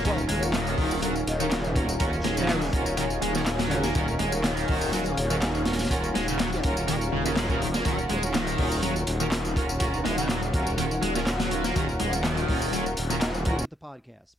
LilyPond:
<<
  \new Staff \with { instrumentName = "Analog synth pad" } { \time 4/4 \key ees \minor \tempo 4 = 123 << { aes''1~ | aes''1~ | aes''1~ | aes''1 |
ges''1~ | ges''1~ | ges''1 | } \\ { <ees' des'' f''>1~ | <ees' des'' f''>1~ | <ees' des'' f''>1~ | <ees' des'' f''>1~ |
<ees' des'' f''>1~ | <ees' des'' f''>1~ | <ees' des'' f''>1 | } >> }
  \new Staff \with { instrumentName = "String section" } { \time 4/4 \key ees \minor <des' f' ges' bes'>16 r8 <des' f' ges' bes'>16 r8 <des' f' ges' bes'>8 <des' f' ges' bes'>16 r8 <des' f' ges' bes'>16 r8 <des' f' ges' bes'>16 r16 | <des' f' ges' bes'>16 r8 <des' f' ges' bes'>16 r8 <des' f' ges' bes'>8 <des' f' ges' bes'>16 r8 <des' f' ges' bes'>16 r8 <des' f' ges' bes'>16 r16 | <des' f' ges' bes'>16 r8 <des' f' ges' bes'>16 r8 <des' f' ges' bes'>8 <des' f' ges' bes'>16 r8 <des' f' ges' bes'>16 r8 <des' f' ges' bes'>16 r16 | <des' f' ges' bes'>16 r8 <des' f' ges' bes'>16 r8 <des' f' ges' bes'>8 <des' f' ges' bes'>16 r8 <des' f' ges' bes'>16 r16 <des' f' ges' bes'>16 r8 |
<des' f' ges' bes'>16 r8 <des' f' ges' bes'>16 r8 <des' f' ges' bes'>8 <des' f' ges' bes'>16 r8 <des' f' ges' bes'>16 r8 <des' f' ges' bes'>16 r16 | <des' f' ges' bes'>16 r8 <des' f' ges' bes'>16 r8 <des' f' ges' bes'>8 <des' f' ges' bes'>16 r8 <des' f' ges' bes'>16 r8 <des' f' ges' bes'>16 r16 | <des' f' ges' bes'>16 r8 <des' f' ges' bes'>16 r8 <des' f' ges' bes'>8 <des' f' ges' bes'>16 r8 <des' f' ges' bes'>16 r8 <des' f' ges' bes'>16 r16 | }
  \new Staff \with { instrumentName = "Distorted electric guitar" } { \clef bass \time 4/4 \key ees \minor ees16 r16 aes16 r16 ees4 ges16 r8 ees16 r4 | r8 aes16 des16 ges16 r8. ees16 r16 aes16 ees16 r16 ges8 bes16 | ees16 r16 aes16 r16 ees4 ges16 r8 ees16 r4 | r8 aes16 des16 ges16 r8. ees16 r16 des16 des16 aes16 des16 ees16 bes16 |
ees16 r16 aes16 r16 ees4 ges16 r8 ees16 r4 | r8 aes16 des16 ges16 r8. ees16 r16 aes16 ees16 r16 ges8 bes16 | ees16 r16 aes16 r16 ees4 ges16 r8 ees16 r4 | }
  \new Staff \with { instrumentName = "Detuned saw bass" } { \clef bass \time 4/4 \key ees \minor ees,,8 ees,,4 ees,,4 ees,,4. | ees,,8 ees,,4 ees,,4 ees,,4. | ees,,8 ees,,4 ees,,4 ees,,4. | ees,,8 ees,,4 ees,,4 ees,,4. |
ees,,8 ees,,4 ees,,4 ees,,4. | ees,,8 ees,,4 ees,,4 ees,,4. | ees,,8 ees,,4 ees,,4 ees,,4. | }
  \new DrumStaff \with { instrumentName = "Drums" } \drummode { \time 4/4 <hh bd tamb>16 tamb16 hh16 tamb16 <hc hh sn tamb>16 <hh tamb>16 <hho bd>16 tamb16 <hh tamb>16 tamb16 hh16 tamb16 <hc hh sn tamb>16 tamb16 <hh bd>16 tamb16 | <hh bd tamb>16 tamb16 <hh sn>16 tamb16 <hc hh sn tamb>16 tamb16 <hh bd>16 tamb16 <hh tamb>16 tamb16 hh16 <sn tamb>16 <hc hh sn tamb>16 <hh sn tamb>16 hh16 <sn tamb>16 | <hh bd tamb>16 tamb16 hh16 tamb16 <hc hh sn tamb>16 <hh tamb>16 <hho bd>16 tamb16 <hh tamb>16 tamb16 hh16 tamb16 <hc hh sn tamb>16 tamb16 <hh sn>32 <hh sn>32 <hh sn tamb>32 <hh sn>32 | <hh bd tamb>16 tamb16 <hh sn>16 tamb16 <hc hh sn tamb>16 tamb16 <hh bd>16 tamb16 <hh tamb>16 tamb8 tamb16 <hc hh sn tamb>16 <bd tamb>16 hh16 <sn tamb>16 |
<hh bd tamb>16 tamb16 hh16 tamb16 <hc hh sn tamb>16 <hh tamb>16 <hho bd>16 tamb16 <hh tamb>16 tamb16 hh16 tamb16 <hc hh sn tamb>16 tamb16 <hh bd>16 tamb16 | <hh bd tamb>16 tamb16 <hh sn>16 tamb16 <hc hh sn tamb>16 tamb16 <hh bd>16 tamb16 <hh tamb>16 tamb16 hh16 <sn tamb>16 <hc hh sn tamb>16 <hh sn tamb>16 hh16 <sn tamb>16 | <hh bd tamb>16 tamb16 hh16 tamb16 <hc hh sn tamb>16 <hh tamb>16 <hho bd>16 tamb16 <hh tamb>16 tamb16 hh16 tamb16 <hc hh sn tamb>16 tamb16 <hh bd>16 tamb16 | }
>>